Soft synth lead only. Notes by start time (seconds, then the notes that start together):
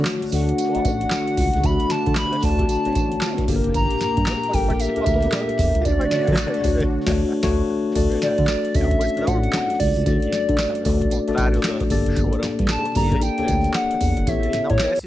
0.33 F#5
1.65 B5
1.91 A5
2.18 B5
2.44 A5
2.70 A5
3.75 A#5
4.01 A#5
4.54 G5
4.80 E5
5.85 D5
8.22 D5
8.75 E5
9.27 F#5
9.80 D5
12.70 A5
12.97 A#5
13.23 G5
13.75 F#5
14.28 E5
14.70 C#5